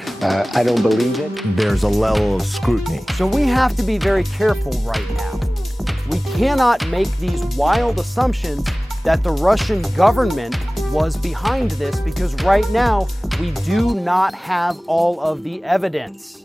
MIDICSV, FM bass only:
0, 0, Header, 1, 2, 480
1, 0, Start_track
1, 0, Key_signature, -2, "minor"
1, 0, Tempo, 465116
1, 1752, Time_signature, 4, 2, 24, 8
1, 14398, End_track
2, 0, Start_track
2, 0, Title_t, "FM bass"
2, 0, Program_c, 0, 39
2, 1752, Note_on_c, 0, 31, 98
2, 2117, Note_off_c, 0, 31, 0
2, 2140, Note_on_c, 0, 31, 103
2, 2218, Note_off_c, 0, 31, 0
2, 2232, Note_on_c, 0, 43, 97
2, 2458, Note_off_c, 0, 43, 0
2, 2472, Note_on_c, 0, 43, 97
2, 2937, Note_off_c, 0, 43, 0
2, 3432, Note_on_c, 0, 31, 104
2, 3797, Note_off_c, 0, 31, 0
2, 3820, Note_on_c, 0, 31, 101
2, 4277, Note_off_c, 0, 31, 0
2, 4301, Note_on_c, 0, 43, 96
2, 4618, Note_off_c, 0, 43, 0
2, 4632, Note_on_c, 0, 34, 95
2, 4858, Note_off_c, 0, 34, 0
2, 4872, Note_on_c, 0, 29, 100
2, 5237, Note_off_c, 0, 29, 0
2, 5261, Note_on_c, 0, 34, 100
2, 5477, Note_off_c, 0, 34, 0
2, 5500, Note_on_c, 0, 31, 98
2, 5578, Note_off_c, 0, 31, 0
2, 5592, Note_on_c, 0, 31, 102
2, 5957, Note_off_c, 0, 31, 0
2, 5981, Note_on_c, 0, 31, 101
2, 6058, Note_off_c, 0, 31, 0
2, 6072, Note_on_c, 0, 43, 101
2, 6298, Note_off_c, 0, 43, 0
2, 6312, Note_on_c, 0, 43, 96
2, 6778, Note_off_c, 0, 43, 0
2, 7272, Note_on_c, 0, 31, 98
2, 7637, Note_off_c, 0, 31, 0
2, 7661, Note_on_c, 0, 31, 99
2, 8117, Note_off_c, 0, 31, 0
2, 8140, Note_on_c, 0, 43, 99
2, 8458, Note_off_c, 0, 43, 0
2, 8472, Note_on_c, 0, 31, 96
2, 8837, Note_off_c, 0, 31, 0
2, 8860, Note_on_c, 0, 29, 92
2, 9317, Note_off_c, 0, 29, 0
2, 9341, Note_on_c, 0, 34, 97
2, 9418, Note_off_c, 0, 34, 0
2, 9432, Note_on_c, 0, 31, 101
2, 9797, Note_off_c, 0, 31, 0
2, 9821, Note_on_c, 0, 31, 99
2, 9898, Note_off_c, 0, 31, 0
2, 9912, Note_on_c, 0, 43, 96
2, 10138, Note_off_c, 0, 43, 0
2, 10153, Note_on_c, 0, 43, 102
2, 10618, Note_off_c, 0, 43, 0
2, 11112, Note_on_c, 0, 31, 100
2, 11477, Note_off_c, 0, 31, 0
2, 11501, Note_on_c, 0, 31, 98
2, 11957, Note_off_c, 0, 31, 0
2, 11981, Note_on_c, 0, 43, 98
2, 12298, Note_off_c, 0, 43, 0
2, 12312, Note_on_c, 0, 34, 95
2, 12538, Note_off_c, 0, 34, 0
2, 12552, Note_on_c, 0, 29, 101
2, 12917, Note_off_c, 0, 29, 0
2, 12940, Note_on_c, 0, 34, 98
2, 13157, Note_off_c, 0, 34, 0
2, 13181, Note_on_c, 0, 31, 102
2, 13258, Note_off_c, 0, 31, 0
2, 13273, Note_on_c, 0, 31, 97
2, 13637, Note_off_c, 0, 31, 0
2, 13661, Note_on_c, 0, 31, 100
2, 13738, Note_off_c, 0, 31, 0
2, 13752, Note_on_c, 0, 43, 99
2, 13978, Note_off_c, 0, 43, 0
2, 13992, Note_on_c, 0, 43, 99
2, 14398, Note_off_c, 0, 43, 0
2, 14398, End_track
0, 0, End_of_file